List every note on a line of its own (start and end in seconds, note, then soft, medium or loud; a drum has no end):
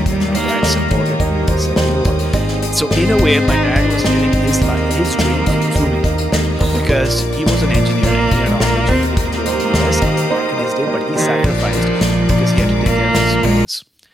0.00 0.48 D#2 loud
0.00 0.59 D#3 medium
0.00 0.23 A#3 medium
0.00 0.23 D#4 medium
0.00 0.23 G4 medium
0.00 2.31 G4 medium
0.00 0.23 C#5 medium
0.00 2.31 C#5 medium
0.00 2.30 A#5 soft
0.00 6.85 D#6 medium
0.06 0.36 G3 medium
0.06 kick medium
0.06 closed hi-hat medium
0.20 snare soft
0.20 closed hi-hat soft
0.34 0.56 A#3 medium
0.34 0.92 A#3 loud
0.34 0.56 D#4 medium
0.34 0.56 G4 medium
0.34 0.56 C#5 medium
0.34 closed hi-hat medium
0.49 closed hi-hat soft
0.63 0.86 D#2 medium
0.63 0.85 A#3 medium
0.63 0.85 D#4 medium
0.63 0.85 G4 medium
0.63 0.85 C#5 medium
0.63 snare medium
0.77 closed hi-hat soft
0.91 1.15 D#3 medium
0.91 1.13 A#3 medium
0.91 1.13 D#4 medium
0.91 1.13 G4 medium
0.91 1.13 C#5 medium
0.91 kick medium
0.91 closed hi-hat medium
1.06 closed hi-hat soft
1.20 1.43 D#2 medium
1.20 1.42 A#3 loud
1.20 1.42 D#4 medium
1.20 1.42 G4 medium
1.20 1.42 D#5 loud
1.20 kick medium
1.20 closed hi-hat medium
1.48 1.72 D#2 medium
1.48 1.70 A#3 medium
1.48 1.70 D#4 medium
1.48 1.70 G4 medium
1.48 1.71 C5 medium
1.48 kick medium
1.48 closed hi-hat medium
1.62 closed hi-hat medium
1.76 2.00 D#2 medium
1.76 1.99 A#3 medium
1.76 1.99 D#4 medium
1.76 1.99 G4 medium
1.76 1.99 C5 medium
1.76 snare loud
1.91 closed hi-hat soft
2.05 2.29 D#2 medium
2.05 2.27 A#3 medium
2.05 2.27 D#4 medium
2.05 2.27 G4 medium
2.05 2.27 C#5 medium
2.05 kick medium
2.05 closed hi-hat medium
2.19 closed hi-hat medium
2.33 2.80 G#1 medium
2.33 3.15 G#2 medium
2.33 2.56 C4 medium
2.33 2.56 D#4 medium
2.33 2.56 G#4 medium
2.33 4.59 G#4 medium
2.33 6.85 C5 medium
2.33 2.56 D#5 loud
2.33 4.60 C6 medium
2.33 kick medium
2.33 closed hi-hat medium
2.48 snare soft
2.62 2.84 C4 medium
2.62 2.84 D#4 medium
2.62 2.84 G#4 medium
2.62 2.84 D#5 medium
2.62 closed hi-hat medium
2.77 closed hi-hat soft
2.91 3.14 G#1 medium
2.91 3.13 C4 medium
2.91 3.50 C4 medium
2.91 3.13 D#4 medium
2.91 3.13 G#4 medium
2.91 3.13 D#5 medium
2.91 snare loud
3.05 closed hi-hat soft
3.19 3.43 G#2 medium
3.19 3.41 C4 medium
3.19 3.41 D#4 medium
3.19 3.41 G#4 medium
3.19 3.41 D#5 medium
3.19 kick medium
3.19 closed hi-hat medium
3.33 closed hi-hat soft
3.48 3.71 G#1 medium
3.48 3.70 C4 medium
3.48 3.70 D#4 medium
3.48 3.64 D#4 loud
3.48 3.70 G#4 medium
3.48 3.70 C5 medium
3.48 kick medium
3.48 closed hi-hat medium
3.63 4.07 D4 loud
3.76 4.00 G#1 medium
3.76 3.98 C4 medium
3.76 3.98 D#4 medium
3.76 3.98 D#5 medium
3.76 kick medium
3.76 closed hi-hat medium
3.90 closed hi-hat medium
4.04 4.28 G#1 medium
4.04 4.27 C4 medium
4.04 4.63 C4 medium
4.04 4.27 D#4 medium
4.04 4.27 G#4 medium
4.04 4.27 D#5 medium
4.04 snare loud
4.19 closed hi-hat soft
4.33 4.57 G#1 medium
4.33 4.55 C4 medium
4.33 4.55 D#4 medium
4.33 4.55 G#4 medium
4.33 4.55 D#5 medium
4.33 kick medium
4.33 closed hi-hat medium
4.47 closed hi-hat medium
4.61 5.08 D#2 loud
4.61 5.43 D#3 medium
4.61 4.84 A#3 medium
4.61 6.33 A#3 medium
4.61 4.84 D#4 medium
4.61 4.84 G4 medium
4.61 6.87 G4 medium
4.61 4.84 D#5 medium
4.61 6.87 A#5 medium
4.61 kick loud
4.61 closed hi-hat medium
4.76 snare soft
4.90 5.12 A#3 medium
4.90 5.12 D#4 medium
4.90 5.12 G4 medium
4.90 5.12 D#5 medium
4.90 closed hi-hat medium
5.05 closed hi-hat medium
5.18 5.42 D#2 medium
5.18 5.41 A#3 medium
5.18 5.41 D#4 medium
5.18 5.41 G4 medium
5.18 5.41 F5 medium
5.18 snare loud
5.33 closed hi-hat soft
5.46 5.70 D#3 medium
5.46 5.69 A#3 medium
5.46 5.69 D#4 medium
5.46 5.69 G4 medium
5.46 5.69 D#5 medium
5.46 kick medium
5.46 closed hi-hat medium
5.61 closed hi-hat soft
5.75 5.99 D#2 medium
5.75 5.97 A#3 medium
5.75 5.97 D#4 medium
5.75 5.97 G4 medium
5.75 5.97 D#5 loud
5.75 kick medium
5.75 closed hi-hat medium
6.04 6.27 D#2 medium
6.04 6.26 A#3 medium
6.04 6.26 D#4 medium
6.04 6.26 G4 medium
6.04 6.26 D#5 medium
6.04 kick medium
6.04 closed hi-hat medium
6.18 closed hi-hat medium
6.32 6.56 D#2 medium
6.32 6.54 A#3 medium
6.32 6.55 D#4 medium
6.32 6.54 G4 medium
6.32 6.54 D#5 loud
6.32 6.59 G5 medium
6.32 snare loud
6.60 6.84 D#2 medium
6.60 6.83 A#3 medium
6.60 6.83 D#4 medium
6.60 6.83 G4 medium
6.60 6.83 A#4 medium
6.60 6.87 A#5 medium
6.60 kick medium
6.60 open hi-hat medium
6.75 closed hi-hat medium
6.89 7.36 A#1 medium
6.89 7.71 A#2 medium
6.89 7.11 A#3 loud
6.89 7.11 D4 medium
6.89 7.11 F4 loud
6.89 8.86 F4 medium
6.89 8.86 D5 medium
6.89 7.11 D5 loud
6.89 11.40 A#5 medium
6.89 8.86 D6 medium
6.89 kick medium
6.89 closed hi-hat medium
7.04 snare soft
7.18 7.40 A#3 medium
7.18 7.40 D4 medium
7.18 7.40 F4 medium
7.18 7.40 D5 medium
7.18 closed hi-hat medium
7.32 closed hi-hat soft
7.46 7.69 A#1 medium
7.46 8.00 F3 medium
7.46 7.68 A#3 medium
7.46 7.68 D4 medium
7.46 7.68 F4 medium
7.46 7.68 D5 medium
7.46 snare loud
7.60 closed hi-hat soft
7.74 7.98 A#2 medium
7.74 7.97 A#3 medium
7.74 7.97 D4 medium
7.74 7.97 F4 medium
7.74 7.97 D5 medium
7.74 kick medium
7.74 closed hi-hat medium
7.89 closed hi-hat soft
8.03 8.27 A#1 medium
8.03 8.25 A#3 medium
8.03 8.48 A#3 loud
8.03 8.25 D4 medium
8.03 8.25 F4 medium
8.03 8.25 D5 medium
8.03 kick medium
8.03 closed hi-hat medium
8.31 8.55 A#1 medium
8.31 8.54 A#3 medium
8.31 8.54 D4 medium
8.31 8.54 F4 medium
8.31 8.54 D5 medium
8.31 kick medium
8.31 closed hi-hat medium
8.46 8.62 G#3 medium
8.46 closed hi-hat medium
8.60 8.89 A#1 medium
8.60 8.82 A#3 medium
8.60 8.88 A#3 loud
8.60 8.82 D4 medium
8.60 8.82 F4 medium
8.60 8.82 D5 medium
8.60 snare loud
8.75 closed hi-hat soft
8.88 9.59 D#2 medium
8.88 9.70 D#3 medium
8.88 9.34 A#3 medium
8.88 9.01 C4 loud
8.88 9.34 D#4 medium
8.88 11.42 G4 medium
8.88 9.34 G4 medium
8.88 9.34 C5 medium
8.88 11.42 C5 medium
8.88 11.42 D#6 medium
8.88 kick medium
8.88 open hi-hat medium
9.03 closed hi-hat medium
9.17 10.84 A#3 medium
9.17 kick loud
9.17 closed hi-hat medium
9.31 snare soft
9.45 9.67 A#3 medium
9.45 9.67 D#4 medium
9.45 9.67 G4 medium
9.45 9.67 C5 medium
9.45 closed hi-hat medium
9.60 closed hi-hat soft
9.73 9.97 D#2 loud
9.73 9.95 A#3 medium
9.73 9.96 D#4 medium
9.73 9.96 G4 medium
9.73 9.96 C5 medium
9.73 snare loud
10.02 10.26 D#3 medium
10.02 10.24 A#3 medium
10.02 10.24 D#4 medium
10.02 10.24 G4 medium
10.02 10.24 D#5 medium
10.02 kick medium
10.02 closed hi-hat medium
10.17 closed hi-hat soft
10.30 10.53 A#3 loud
10.30 10.52 D#4 loud
10.30 10.52 G4 medium
10.30 10.53 C5 loud
10.59 10.81 A#3 medium
10.59 10.81 D#4 medium
10.59 10.81 G4 medium
10.59 10.81 C5 medium
10.87 11.09 A#3 medium
10.87 11.09 D#4 medium
10.87 11.09 G4 medium
10.87 11.09 A#4 medium
11.16 11.47 D#3 medium
11.16 11.38 A#3 medium
11.16 11.38 D#4 medium
11.16 11.38 G4 medium
11.16 11.38 C5 medium
11.44 11.91 A#1 medium
11.44 12.25 A#2 medium
11.44 11.73 F3 medium
11.44 11.66 A#3 medium
11.44 11.66 D4 medium
11.44 11.66 F4 medium
11.44 13.65 F4 medium
11.44 13.65 D5 medium
11.44 11.66 D5 medium
11.44 13.65 A#5 medium
11.44 13.65 D6 medium
11.44 kick loud
11.44 crash medium
11.59 snare soft
11.73 12.61 F3 loud
11.73 11.95 A#3 medium
11.73 11.95 D4 medium
11.73 11.95 F4 medium
11.73 11.95 D5 medium
11.73 closed hi-hat medium
12.01 12.24 A#1 medium
12.01 12.23 A#3 medium
12.01 12.23 D4 medium
12.01 12.23 F4 medium
12.01 12.23 D5 medium
12.01 snare loud
12.01 closed hi-hat medium
12.29 12.53 A#2 medium
12.29 12.52 A#3 medium
12.29 12.52 D4 medium
12.29 12.52 F4 medium
12.29 12.52 D5 medium
12.29 kick medium
12.29 closed hi-hat medium
12.58 12.81 A#1 loud
12.58 12.89 G#3 loud
12.58 12.80 A#3 medium
12.58 12.80 D4 medium
12.58 12.80 F4 medium
12.58 12.80 A#4 medium
12.58 kick medium
12.58 closed hi-hat medium
12.86 13.10 A#1 medium
12.86 13.08 A#3 medium
12.86 13.46 A#3 loud
12.86 13.08 D4 medium
12.86 13.08 F4 medium
12.86 13.08 A#4 medium
12.86 kick medium
12.86 closed hi-hat medium
13.15 13.38 A#1 medium
13.15 13.37 A#3 medium
13.15 13.37 D4 medium
13.15 13.37 F4 medium
13.15 13.37 A#4 medium
13.15 snare loud
13.15 closed hi-hat medium
13.43 13.65 A#1 loud
13.43 13.65 G#3 loud
13.43 13.65 A#3 medium
13.43 13.65 D4 medium
13.43 13.65 F4 medium
13.43 13.65 A#4 medium
13.43 open hi-hat medium